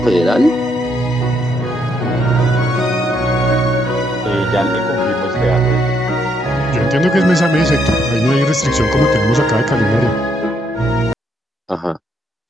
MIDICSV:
0, 0, Header, 1, 13, 480
1, 0, Start_track
1, 0, Key_signature, 5, "major"
1, 0, Tempo, 399734
1, 983, Time_signature, 3, 2, 24, 8
1, 1945, Tempo, 381679
1, 3385, Tempo, 367422
1, 10585, Tempo, 355030
1, 14443, End_track
2, 0, Start_track
2, 0, Title_t, "Flute"
2, 0, Program_c, 0, 73
2, 2437, Note_on_c, 0, 90, 71
2, 5254, Note_off_c, 0, 90, 0
2, 5311, Note_on_c, 0, 90, 66
2, 6763, Note_on_c, 0, 95, 68
2, 6783, Note_off_c, 0, 90, 0
2, 8196, Note_on_c, 0, 92, 74
2, 8215, Note_off_c, 0, 95, 0
2, 10706, Note_off_c, 0, 92, 0
2, 11054, Note_on_c, 0, 92, 75
2, 13897, Note_off_c, 0, 92, 0
2, 14443, End_track
3, 0, Start_track
3, 0, Title_t, "Violin section"
3, 0, Program_c, 1, 48
3, 0, Note_on_c, 1, 83, 84
3, 1892, Note_off_c, 1, 83, 0
3, 1946, Note_on_c, 1, 80, 82
3, 2397, Note_off_c, 1, 80, 0
3, 2432, Note_on_c, 1, 78, 78
3, 2662, Note_off_c, 1, 78, 0
3, 2670, Note_on_c, 1, 82, 87
3, 2908, Note_off_c, 1, 82, 0
3, 2913, Note_on_c, 1, 83, 98
3, 3152, Note_off_c, 1, 83, 0
3, 3158, Note_on_c, 1, 85, 94
3, 3386, Note_off_c, 1, 85, 0
3, 3386, Note_on_c, 1, 87, 95
3, 3855, Note_off_c, 1, 87, 0
3, 3856, Note_on_c, 1, 85, 95
3, 4812, Note_off_c, 1, 85, 0
3, 4836, Note_on_c, 1, 83, 97
3, 5296, Note_off_c, 1, 83, 0
3, 5305, Note_on_c, 1, 82, 102
3, 6273, Note_off_c, 1, 82, 0
3, 6280, Note_on_c, 1, 80, 88
3, 6750, Note_on_c, 1, 78, 87
3, 6752, Note_off_c, 1, 80, 0
3, 7699, Note_off_c, 1, 78, 0
3, 7720, Note_on_c, 1, 82, 101
3, 8186, Note_off_c, 1, 82, 0
3, 8191, Note_on_c, 1, 80, 83
3, 9150, Note_off_c, 1, 80, 0
3, 9151, Note_on_c, 1, 88, 96
3, 9611, Note_off_c, 1, 88, 0
3, 9612, Note_on_c, 1, 87, 114
3, 10566, Note_off_c, 1, 87, 0
3, 10585, Note_on_c, 1, 85, 102
3, 11048, Note_on_c, 1, 84, 108
3, 11050, Note_off_c, 1, 85, 0
3, 12024, Note_off_c, 1, 84, 0
3, 12026, Note_on_c, 1, 82, 97
3, 12496, Note_off_c, 1, 82, 0
3, 12497, Note_on_c, 1, 80, 88
3, 13459, Note_off_c, 1, 80, 0
3, 13948, Note_on_c, 1, 82, 89
3, 14443, Note_off_c, 1, 82, 0
3, 14443, End_track
4, 0, Start_track
4, 0, Title_t, "Clarinet"
4, 0, Program_c, 2, 71
4, 2439, Note_on_c, 2, 75, 75
4, 5256, Note_off_c, 2, 75, 0
4, 5316, Note_on_c, 2, 73, 73
4, 6757, Note_on_c, 2, 75, 66
4, 6777, Note_off_c, 2, 73, 0
4, 8184, Note_off_c, 2, 75, 0
4, 8192, Note_on_c, 2, 73, 67
4, 10652, Note_off_c, 2, 73, 0
4, 11064, Note_on_c, 2, 72, 69
4, 12501, Note_on_c, 2, 73, 71
4, 12522, Note_off_c, 2, 72, 0
4, 13952, Note_off_c, 2, 73, 0
4, 14443, End_track
5, 0, Start_track
5, 0, Title_t, "Oboe"
5, 0, Program_c, 3, 68
5, 1948, Note_on_c, 3, 68, 68
5, 2398, Note_off_c, 3, 68, 0
5, 2436, Note_on_c, 3, 66, 66
5, 2538, Note_off_c, 3, 66, 0
5, 2676, Note_on_c, 3, 70, 82
5, 2920, Note_on_c, 3, 71, 85
5, 2939, Note_off_c, 3, 70, 0
5, 3169, Note_on_c, 3, 73, 74
5, 3188, Note_off_c, 3, 71, 0
5, 3406, Note_on_c, 3, 75, 83
5, 3426, Note_off_c, 3, 73, 0
5, 3883, Note_on_c, 3, 73, 88
5, 3902, Note_off_c, 3, 75, 0
5, 4857, Note_on_c, 3, 71, 74
5, 4876, Note_off_c, 3, 73, 0
5, 5311, Note_off_c, 3, 71, 0
5, 5319, Note_on_c, 3, 70, 92
5, 6282, Note_on_c, 3, 68, 74
5, 6301, Note_off_c, 3, 70, 0
5, 6750, Note_on_c, 3, 66, 85
5, 6769, Note_off_c, 3, 68, 0
5, 7723, Note_on_c, 3, 70, 81
5, 7742, Note_off_c, 3, 66, 0
5, 8169, Note_off_c, 3, 70, 0
5, 8177, Note_on_c, 3, 68, 77
5, 9124, Note_off_c, 3, 68, 0
5, 9163, Note_on_c, 3, 76, 83
5, 9607, Note_on_c, 3, 75, 96
5, 9627, Note_off_c, 3, 76, 0
5, 10238, Note_off_c, 3, 75, 0
5, 10593, Note_on_c, 3, 73, 82
5, 11022, Note_off_c, 3, 73, 0
5, 11060, Note_on_c, 3, 72, 97
5, 12030, Note_on_c, 3, 70, 81
5, 12051, Note_off_c, 3, 72, 0
5, 12501, Note_on_c, 3, 68, 86
5, 12521, Note_off_c, 3, 70, 0
5, 13480, Note_off_c, 3, 68, 0
5, 13941, Note_on_c, 3, 70, 89
5, 14443, Note_off_c, 3, 70, 0
5, 14443, End_track
6, 0, Start_track
6, 0, Title_t, "Violin section"
6, 0, Program_c, 4, 48
6, 20, Note_on_c, 4, 59, 66
6, 932, Note_off_c, 4, 59, 0
6, 975, Note_on_c, 4, 68, 76
6, 1443, Note_on_c, 4, 66, 62
6, 1452, Note_off_c, 4, 68, 0
6, 1939, Note_off_c, 4, 66, 0
6, 1942, Note_on_c, 4, 68, 69
6, 2394, Note_off_c, 4, 68, 0
6, 2438, Note_on_c, 4, 66, 70
6, 2660, Note_off_c, 4, 66, 0
6, 2661, Note_on_c, 4, 70, 81
6, 2904, Note_off_c, 4, 70, 0
6, 2908, Note_on_c, 4, 71, 82
6, 3150, Note_off_c, 4, 71, 0
6, 3154, Note_on_c, 4, 73, 79
6, 3386, Note_on_c, 4, 75, 79
6, 3389, Note_off_c, 4, 73, 0
6, 3855, Note_off_c, 4, 75, 0
6, 3864, Note_on_c, 4, 73, 86
6, 4816, Note_off_c, 4, 73, 0
6, 4821, Note_on_c, 4, 71, 75
6, 5298, Note_off_c, 4, 71, 0
6, 5301, Note_on_c, 4, 70, 75
6, 6271, Note_off_c, 4, 70, 0
6, 6274, Note_on_c, 4, 68, 77
6, 6749, Note_off_c, 4, 68, 0
6, 6752, Note_on_c, 4, 66, 80
6, 7707, Note_on_c, 4, 70, 79
6, 7719, Note_off_c, 4, 66, 0
6, 8169, Note_off_c, 4, 70, 0
6, 8180, Note_on_c, 4, 68, 68
6, 9125, Note_off_c, 4, 68, 0
6, 9143, Note_on_c, 4, 76, 78
6, 9597, Note_off_c, 4, 76, 0
6, 9597, Note_on_c, 4, 75, 90
6, 10578, Note_off_c, 4, 75, 0
6, 10586, Note_on_c, 4, 73, 78
6, 11041, Note_off_c, 4, 73, 0
6, 11047, Note_on_c, 4, 72, 84
6, 12004, Note_off_c, 4, 72, 0
6, 12028, Note_on_c, 4, 70, 77
6, 12488, Note_off_c, 4, 70, 0
6, 12488, Note_on_c, 4, 68, 72
6, 13454, Note_off_c, 4, 68, 0
6, 13942, Note_on_c, 4, 70, 83
6, 14443, Note_off_c, 4, 70, 0
6, 14443, End_track
7, 0, Start_track
7, 0, Title_t, "French horn section"
7, 0, Program_c, 5, 60
7, 0, Note_on_c, 5, 59, 79
7, 2195, Note_off_c, 5, 59, 0
7, 2430, Note_on_c, 5, 63, 79
7, 2434, Note_on_c, 5, 54, 83
7, 5251, Note_off_c, 5, 63, 0
7, 5253, Note_off_c, 5, 54, 0
7, 5307, Note_on_c, 5, 54, 77
7, 5312, Note_on_c, 5, 61, 76
7, 6753, Note_off_c, 5, 61, 0
7, 6755, Note_on_c, 5, 63, 74
7, 8134, Note_off_c, 5, 54, 0
7, 8158, Note_off_c, 5, 63, 0
7, 8193, Note_on_c, 5, 61, 80
7, 8197, Note_on_c, 5, 52, 80
7, 11003, Note_off_c, 5, 52, 0
7, 11054, Note_off_c, 5, 61, 0
7, 11062, Note_on_c, 5, 63, 74
7, 11063, Note_on_c, 5, 56, 78
7, 12473, Note_off_c, 5, 63, 0
7, 12489, Note_on_c, 5, 64, 76
7, 13940, Note_on_c, 5, 54, 73
7, 13956, Note_off_c, 5, 56, 0
7, 14443, Note_off_c, 5, 54, 0
7, 14443, Note_off_c, 5, 64, 0
7, 14443, End_track
8, 0, Start_track
8, 0, Title_t, "Viola section"
8, 0, Program_c, 6, 48
8, 25, Note_on_c, 6, 59, 51
8, 25, Note_on_c, 6, 66, 51
8, 121, Note_off_c, 6, 59, 0
8, 121, Note_off_c, 6, 66, 0
8, 517, Note_on_c, 6, 66, 52
8, 519, Note_on_c, 6, 59, 52
8, 613, Note_off_c, 6, 66, 0
8, 615, Note_off_c, 6, 59, 0
8, 1454, Note_on_c, 6, 59, 50
8, 1456, Note_on_c, 6, 66, 52
8, 1550, Note_off_c, 6, 59, 0
8, 1552, Note_off_c, 6, 66, 0
8, 1935, Note_on_c, 6, 66, 47
8, 1941, Note_on_c, 6, 59, 51
8, 2036, Note_off_c, 6, 66, 0
8, 2042, Note_off_c, 6, 59, 0
8, 2908, Note_on_c, 6, 54, 62
8, 2912, Note_on_c, 6, 63, 60
8, 3008, Note_off_c, 6, 54, 0
8, 3013, Note_off_c, 6, 63, 0
8, 3392, Note_on_c, 6, 54, 60
8, 3395, Note_on_c, 6, 63, 56
8, 3497, Note_off_c, 6, 54, 0
8, 3500, Note_off_c, 6, 63, 0
8, 4345, Note_on_c, 6, 54, 62
8, 4348, Note_on_c, 6, 63, 60
8, 4450, Note_off_c, 6, 54, 0
8, 4453, Note_off_c, 6, 63, 0
8, 4835, Note_on_c, 6, 54, 58
8, 4838, Note_on_c, 6, 63, 58
8, 4939, Note_off_c, 6, 54, 0
8, 4943, Note_off_c, 6, 63, 0
8, 5770, Note_on_c, 6, 61, 59
8, 5771, Note_on_c, 6, 54, 57
8, 5875, Note_off_c, 6, 61, 0
8, 5876, Note_off_c, 6, 54, 0
8, 6272, Note_on_c, 6, 61, 61
8, 6275, Note_on_c, 6, 54, 59
8, 6376, Note_off_c, 6, 61, 0
8, 6379, Note_off_c, 6, 54, 0
8, 7224, Note_on_c, 6, 63, 60
8, 7226, Note_on_c, 6, 54, 61
8, 7329, Note_off_c, 6, 63, 0
8, 7330, Note_off_c, 6, 54, 0
8, 7719, Note_on_c, 6, 63, 59
8, 7721, Note_on_c, 6, 54, 58
8, 7824, Note_off_c, 6, 63, 0
8, 7826, Note_off_c, 6, 54, 0
8, 8655, Note_on_c, 6, 52, 61
8, 8657, Note_on_c, 6, 61, 60
8, 8760, Note_off_c, 6, 52, 0
8, 8761, Note_off_c, 6, 61, 0
8, 9148, Note_on_c, 6, 61, 59
8, 9149, Note_on_c, 6, 52, 56
8, 9253, Note_off_c, 6, 61, 0
8, 9254, Note_off_c, 6, 52, 0
8, 10095, Note_on_c, 6, 61, 60
8, 10096, Note_on_c, 6, 52, 67
8, 10200, Note_off_c, 6, 61, 0
8, 10201, Note_off_c, 6, 52, 0
8, 10592, Note_on_c, 6, 52, 61
8, 10594, Note_on_c, 6, 61, 59
8, 10701, Note_off_c, 6, 52, 0
8, 10702, Note_off_c, 6, 61, 0
8, 11533, Note_on_c, 6, 63, 65
8, 11535, Note_on_c, 6, 56, 61
8, 11641, Note_off_c, 6, 63, 0
8, 11643, Note_off_c, 6, 56, 0
8, 12031, Note_on_c, 6, 63, 56
8, 12033, Note_on_c, 6, 56, 57
8, 12139, Note_off_c, 6, 63, 0
8, 12142, Note_off_c, 6, 56, 0
8, 12973, Note_on_c, 6, 64, 64
8, 12975, Note_on_c, 6, 56, 61
8, 13081, Note_off_c, 6, 64, 0
8, 13083, Note_off_c, 6, 56, 0
8, 13483, Note_on_c, 6, 64, 57
8, 13484, Note_on_c, 6, 56, 61
8, 13591, Note_off_c, 6, 64, 0
8, 13592, Note_off_c, 6, 56, 0
8, 14443, End_track
9, 0, Start_track
9, 0, Title_t, "Bassoon"
9, 0, Program_c, 7, 70
9, 2435, Note_on_c, 7, 54, 81
9, 5253, Note_off_c, 7, 54, 0
9, 5305, Note_on_c, 7, 54, 73
9, 8132, Note_off_c, 7, 54, 0
9, 8191, Note_on_c, 7, 52, 74
9, 10652, Note_off_c, 7, 52, 0
9, 11056, Note_on_c, 7, 51, 79
9, 12495, Note_on_c, 7, 52, 75
9, 12515, Note_off_c, 7, 51, 0
9, 13949, Note_off_c, 7, 52, 0
9, 14443, End_track
10, 0, Start_track
10, 0, Title_t, "Cello section"
10, 0, Program_c, 8, 48
10, 0, Note_on_c, 8, 63, 63
10, 2144, Note_off_c, 8, 63, 0
10, 2431, Note_on_c, 8, 47, 85
10, 2822, Note_off_c, 8, 47, 0
10, 3856, Note_on_c, 8, 47, 82
10, 4250, Note_off_c, 8, 47, 0
10, 5306, Note_on_c, 8, 46, 78
10, 5691, Note_off_c, 8, 46, 0
10, 6741, Note_on_c, 8, 47, 79
10, 7135, Note_off_c, 8, 47, 0
10, 8187, Note_on_c, 8, 49, 83
10, 8575, Note_off_c, 8, 49, 0
10, 9615, Note_on_c, 8, 49, 82
10, 10006, Note_off_c, 8, 49, 0
10, 11053, Note_on_c, 8, 48, 78
10, 11444, Note_off_c, 8, 48, 0
10, 12498, Note_on_c, 8, 49, 82
10, 12892, Note_off_c, 8, 49, 0
10, 13946, Note_on_c, 8, 46, 82
10, 14339, Note_off_c, 8, 46, 0
10, 14443, End_track
11, 0, Start_track
11, 0, Title_t, "Timpani"
11, 0, Program_c, 10, 47
11, 25, Note_on_c, 10, 47, 36
11, 114, Note_off_c, 10, 47, 0
11, 129, Note_on_c, 10, 47, 38
11, 215, Note_off_c, 10, 47, 0
11, 230, Note_on_c, 10, 47, 40
11, 314, Note_off_c, 10, 47, 0
11, 329, Note_on_c, 10, 47, 38
11, 416, Note_off_c, 10, 47, 0
11, 431, Note_on_c, 10, 47, 41
11, 518, Note_off_c, 10, 47, 0
11, 533, Note_on_c, 10, 47, 41
11, 619, Note_off_c, 10, 47, 0
11, 633, Note_on_c, 10, 47, 45
11, 709, Note_off_c, 10, 47, 0
11, 724, Note_on_c, 10, 47, 54
11, 810, Note_off_c, 10, 47, 0
11, 825, Note_on_c, 10, 47, 50
11, 897, Note_off_c, 10, 47, 0
11, 912, Note_on_c, 10, 47, 52
11, 990, Note_off_c, 10, 47, 0
11, 1005, Note_on_c, 10, 47, 53
11, 1082, Note_off_c, 10, 47, 0
11, 1097, Note_on_c, 10, 47, 52
11, 1174, Note_off_c, 10, 47, 0
11, 1188, Note_on_c, 10, 47, 55
11, 1270, Note_off_c, 10, 47, 0
11, 1284, Note_on_c, 10, 47, 58
11, 1368, Note_off_c, 10, 47, 0
11, 1382, Note_on_c, 10, 47, 61
11, 1473, Note_off_c, 10, 47, 0
11, 1488, Note_on_c, 10, 47, 70
11, 1575, Note_off_c, 10, 47, 0
11, 1589, Note_on_c, 10, 47, 76
11, 1678, Note_off_c, 10, 47, 0
11, 1693, Note_on_c, 10, 47, 71
11, 1777, Note_off_c, 10, 47, 0
11, 1791, Note_on_c, 10, 47, 70
11, 1877, Note_off_c, 10, 47, 0
11, 1891, Note_on_c, 10, 47, 71
11, 1967, Note_off_c, 10, 47, 0
11, 1982, Note_on_c, 10, 47, 81
11, 2072, Note_off_c, 10, 47, 0
11, 2087, Note_on_c, 10, 47, 87
11, 2174, Note_off_c, 10, 47, 0
11, 2189, Note_on_c, 10, 47, 84
11, 2272, Note_off_c, 10, 47, 0
11, 2287, Note_on_c, 10, 47, 95
11, 2378, Note_off_c, 10, 47, 0
11, 2430, Note_on_c, 10, 47, 92
11, 3098, Note_off_c, 10, 47, 0
11, 6750, Note_on_c, 10, 47, 89
11, 7421, Note_off_c, 10, 47, 0
11, 14443, End_track
12, 0, Start_track
12, 0, Title_t, "Double bass section"
12, 0, Program_c, 11, 48
12, 987, Note_on_c, 11, 35, 72
12, 1375, Note_off_c, 11, 35, 0
12, 2437, Note_on_c, 11, 35, 83
12, 2826, Note_off_c, 11, 35, 0
12, 3860, Note_on_c, 11, 35, 82
12, 4253, Note_off_c, 11, 35, 0
12, 5307, Note_on_c, 11, 34, 86
12, 5692, Note_off_c, 11, 34, 0
12, 6754, Note_on_c, 11, 35, 83
12, 7142, Note_off_c, 11, 35, 0
12, 8193, Note_on_c, 11, 37, 87
12, 8578, Note_off_c, 11, 37, 0
12, 9620, Note_on_c, 11, 37, 86
12, 10009, Note_off_c, 11, 37, 0
12, 11057, Note_on_c, 11, 36, 86
12, 11446, Note_off_c, 11, 36, 0
12, 12501, Note_on_c, 11, 37, 87
12, 12893, Note_off_c, 11, 37, 0
12, 13949, Note_on_c, 11, 34, 90
12, 14340, Note_off_c, 11, 34, 0
12, 14443, End_track
13, 0, Start_track
13, 0, Title_t, "Tam-tam"
13, 2436, Note_on_c, 9, 52, 65
13, 2562, Note_off_c, 9, 52, 0
13, 14443, End_track
0, 0, End_of_file